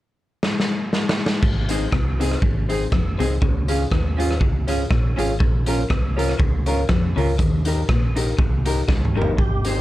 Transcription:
0.43 snare
0.60 snare
0.93 snare
1.09 snare
1.26 snare
1.42 G#1 G#2, kick, crash
1.69 C4 D#4 G#4, closed hi-hat
1.92 C2 C3, kick, cross-stick
2.19 C4 D#4 G#4, closed hi-hat
2.31 cross-stick
2.42 G#1 G#2, kick
2.69 C4 D#4 G#4, closed hi-hat
2.92 F1 F2, kick, cross-stick
3.18 C2 C3 C4 D#4 G#4, closed hi-hat
3.42 C#2 C#3, kick
3.68 C#4 F4 G#4, closed hi-hat
3.91 D#2 D#3, kick, cross-stick
4.17 C#4 F4 G#4, closed hi-hat
4.31 cross-stick
4.41 C#2 C#3, kick
4.67 C#4 F4 G#4, closed hi-hat
4.90 A#1 A#2, muted hollow-body jazz guitar stroke, kick, cross-stick
5.16 G#1 G#2 C#4 F4 G#4, closed hi-hat
5.40 A#1 A#2, kick
5.66 C#4 F4 A#4, closed hi-hat
5.90 C2 C3, kick, cross-stick
6.16 C#4 F4 A#4, closed hi-hat
6.29 cross-stick
6.39 C#2 C#3, kick
6.66 C#4 F4 A#4, closed hi-hat
6.89 F2 F3, kick, cross-stick
7.16 C#2 C#3 C#4 F4 A#4, open hi-hat
7.38 D#2 D#3, kick, hi-hat pedal
7.65 D#4 G4 A#4, closed hi-hat
7.89 A#1 A#2, kick, cross-stick
8.16 D#4 G4 A#4, closed hi-hat
8.38 C2 C3, kick
8.66 D#4 G4 A#4, closed hi-hat
8.88 C#2 C#3, kick, snare
9.05 mid tom
9.15 G1 G2 D#4 G4 A#4
9.22 floor tom
9.38 G#1 G#2 G4, kick
9.65 C4 D#4 G#4 C5, closed hi-hat

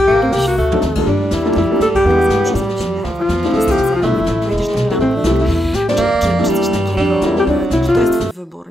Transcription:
Already playing: G4
0.07 A1 A#3, brush sweep
0.22 C4
0.32 C2 G4, snare, hi-hat pedal
0.47 F#4, snare
0.58 D2 A3
0.72 F#3 C4 D4 D#4 A4, floor tom
0.81 D#2, snare, hi-hat pedal
0.95 G3 A#3 D4 F4 A4, kick, crash
1.06 G2 G3 D4, brush sweep, snare
1.31 E2 E4, snare, hi-hat pedal
1.45 G3 A#3 D4 F4 A4, snare
1.56 F2 E4, brush sweep, snare
1.71 G3 A#3 D4 F4 A4
1.80 G2 A4, snare, hi-hat pedal
1.95 G4, kick, crash
2.05 E2 G3 B3 D4 E4 F#5, brush sweep
2.29 G2, snare, hi-hat pedal
2.45 F3 A3 C#4 E4 G4, snare
2.54 A2 G3, brush sweep, snare
2.69 snare
2.79 F2, snare, hi-hat pedal
3.04 D2 F3, brush sweep, snare
3.21 F4
3.29 E2, snare, hi-hat pedal
3.37 snare
3.43 F3 A3, snare
3.44 C4 D4 E4, snare
3.53 D2 A4, brush sweep, snare
3.67 G4, kick, crash
3.78 C2, hi-hat pedal
3.96 F4
4.02 B1 F3 A3 B3 D4 E4 F4, brush sweep, snare
4.11 A1
4.19 F1
4.26 A1, snare, hi-hat pedal
4.41 snare
4.50 E1 G#3, brush sweep, snare
4.59 snare
4.66 muted upright bass stroke, snare
4.75 B1, snare, hi-hat pedal
4.89 G3 A3 C4 E4 A4, muted upright bass stroke, snare
4.99 A1 A3 C4, brush sweep, snare
5.16 D4
5.24 C2 G3 A3 C4 E4 G4, snare, hi-hat pedal
5.39 E4, snare
5.48 E2, brush sweep, snare
5.64 kick
5.73 A2 G4, snare, hi-hat pedal
5.88 G3 A#3 D4 F4 C5 D5, snare, ride
5.97 G2 A#3, brush sweep
6.06 F2
6.14 D2
6.22 F2, snare, hi-hat pedal
6.38 G3 A#3 D4 E4 A4, snare
6.47 E2 G3, brush sweep, snare
6.72 G2, snare, hi-hat pedal
6.87 snare
6.97 F2 G3 D4, brush sweep, snare
7.21 E2 G#3 C#4 F4 F#4 A#4, snare, hi-hat pedal
7.25 E4
7.36 G3 C4 E4 F4 G4 A4, snare
7.46 D2 F#3 D4, brush sweep, snare
7.61 muted upright bass stroke
7.70 C2 E4, snare, hi-hat pedal
7.85 F4, snare
7.95 A1 A3 C4 D#4 G4 A4, brush sweep, snare
8.10 muted upright bass stroke
8.20 G1, snare, hi-hat pedal

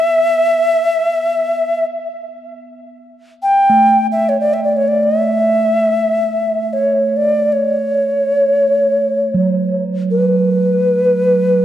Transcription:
Already playing: B3 E5
3.43 G5
3.70 A3
4.12 E5
4.29 C#5
4.40 D5
4.54 E5
4.64 D5
4.77 C#5
4.88 D5
5.03 E5
6.73 C#5
7.17 D5
7.52 C#5
9.34 F#3
10.11 B4

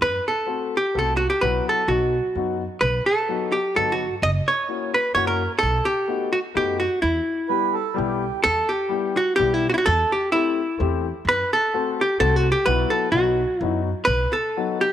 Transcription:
0.01 F#2 B4
0.28 A4
0.46 A3 C4 F#4 A4
0.77 G4
0.94 C2 A3 C4 F#4 A4
0.99 A4
1.17 F#4
1.30 G4
1.41 B1 F#3 B3 E4 F#4 B4
1.69 A4
1.88 B1 F#3 B3 D#4 F#4
2.35 F#2 F#3 B3 D#4 F#4
2.81 B1 B4
3.06 A4
3.28 F#3 B3 D#4 F#4
3.52 G4
3.75 G1 F#3 B3 D#4 F#4 A4
3.92 F#4
4.22 F#1 D#5
4.48 C#5
4.68 A#3 C#4 E4 F#4
4.94 B4
5.15 F#2 A#3 C#4 E4 F#4 C#5
5.27 A#4
5.59 A4
5.63 B1
5.85 G4
6.07 A3 B3 D#4 F#4
6.33 F#4
6.54 F#2 A3 B3 D#4 F#4 G4
6.80 F#4
7.02 E2 E4
7.49 G3 B3 E4 G4 B4
7.74 A4
7.94 G3 B3 E4 G4
7.98 B1
8.44 E2 A4
8.69 G4
8.89 G3 B3 E4 G4
9.17 F#4
9.36 B1 G3 B3 E4 G4
9.54 E4
9.69 F#4
9.74 E4 F#4
9.86 E2 A4
10.12 G4
10.32 A3 C4 E4 G4
10.78 E2 A3 C4 E4 G4
11.25 F#2 B4
11.53 A4
11.73 A3 C4 F#4 A4
12.01 G4
12.19 C2 A3 C4 F#4 A4
12.36 F#4
12.52 G4
12.66 B1 F#3 B3 E4 F#4 B4
12.90 A4
13.12 B1 F#3 B3 D#4 F#4
13.61 F#2 F#3 B3 D#4 E4 F#4
14.05 B1 B4
14.33 A4
14.57 F#3 B3 D#4 F#4
14.81 G4

